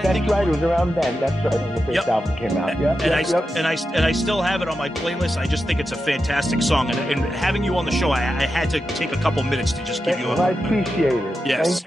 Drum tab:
HH |xxxxxxxxxxx-xxo-|xxxxxxxxxxx-xxx-|xxxxxxxxxxx-xxx-|
SD |----o-------or--|----o-------or--|----o-------or--|
BD |---o---o-o------|o-----oo-o-o-o--|---o---o--------|